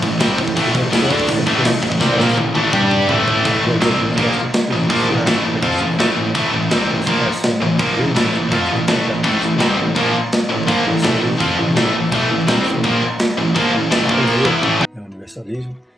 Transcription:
0.02 A1 A2 E3, kick, crash
0.20 C2 C3 G3 C4, snare, crash
0.38 A1 A2 E3, kick, crash
0.48 kick
0.57 A1 A2 E3 A3, kick, crash
0.75 A1 A2 E3, kick, crash
0.92 E2 E3 B3 E4, snare, crash
1.10 D2 D3 A3 D4, kick, crash
1.20 kick
1.28 A1 A2 E3, kick, crash
1.46 A1 A2 E3 A3, kick, crash
1.64 A1 A2 E3, snare, crash
1.82 A1 A2 E3, kick, crash
1.92 kick
2.01 C2 C3 G3 C4, kick, snare
2.18 A#1 A#2 F3 A#3, snare
2.37 A1 A2 E3, high tom
2.55 A1 A2 E3 A3, high tom
2.73 G2 G3 D4 G4, kick, mid tom
2.91 mid tom
3.08 A1 A2 E3 A3, floor tom
3.28 floor tom
3.44 A1 A2 E3 A3, kick, crash
3.64 A1 A2 E3
3.81 C2 C3 G3 C4, snare, crash
4.00 A1 A2 E3
4.17 A#1 A#2 F3 A#3, kick, crash
4.54 snare, crash
4.72 A1 A2 E3
4.90 A#1 A#2 F3 A#3, kick, crash
5.09 A1 A2 E3
5.26 A1 A2 E3 A3, snare, crash
5.44 A1 A2 E3
5.62 F2 F3 C4 F4, kick, crash
5.80 A1 A2 E3
5.99 A1 A2 E3 A3, snare, crash
6.16 A1 A2 E3
6.35 A1 A2 E3 A3, kick, crash
6.52 A1 A2 E3
6.71 C2 C3 G3 C4, snare, crash
6.89 A1 A2 E3
7.07 A#1 A#2 F3 A#3, kick, crash
7.43 snare, crash
7.62 A1 A2 E3
7.79 A#1 A#2 F3 A#3, kick, crash
7.96 A1 A2 E3
8.15 A1 A2 E3 A3, snare, crash
8.33 A1 A2 E3
8.52 F2 F3 C4 F4, kick, crash
8.70 A1 A2 E3
8.87 A1 A2 E3 A3, snare, crash
9.05 A1 A2 E3
9.23 A1 A2 E3 A3, kick, crash
9.41 A1 A2 E3
9.58 C2 C3 G3 C4, snare, crash
9.78 A1 A2 E3
9.95 A#1 A#2 F3 A#3, kick, crash
10.32 snare, crash
10.49 A1 A2 E3
10.67 A#1 A#2 F3 A#3, kick, crash
10.85 A1 A2 E3
11.03 A1 A2 E3 A3, snare, crash
11.20 A1 A2 E3
11.38 F2 F3 C4 F4, kick, crash
11.58 A1 A2 E3
11.76 A1 A2 E3 A3, snare, crash
11.94 A1 A2 E3
12.12 A1 A2 E3 A3, kick, crash
12.30 A1 A2 E3
12.47 C2 C3 G3 C4, snare, crash
12.66 A1 A2 E3
12.84 A#1 A#2 F3 A#3, kick, crash
13.19 snare, crash
13.37 A1 A2 E3
13.55 A#1 A#2 F3 A#3, kick, crash
13.73 A1 A2 E3
13.91 A1 A2 E3 A3, snare, crash
14.08 A#1 A#2 F3 A#3, kick
14.27 crash
14.44 E2 E3 B3 E4, kick
14.63 A1 A2 E3 A3, kick
14.80 E2 E3 B3 E4 G5, floor tom

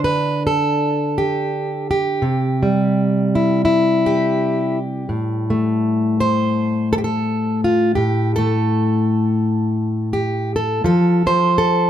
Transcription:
Already playing: D3 D4
0.04 B4
0.47 A4
1.18 G4
1.91 G4
2.22 C3
2.63 G3
3.35 E4
3.65 E4
4.06 G4
5.09 A2
5.50 A3
6.20 C5
6.93 A4
6.98 G4
7.04 A4
7.64 F4
7.95 A2 G4
8.36 A3 A4
10.13 G4
10.56 A4
10.84 F3 A4
11.26 F3 C5
11.58 A4

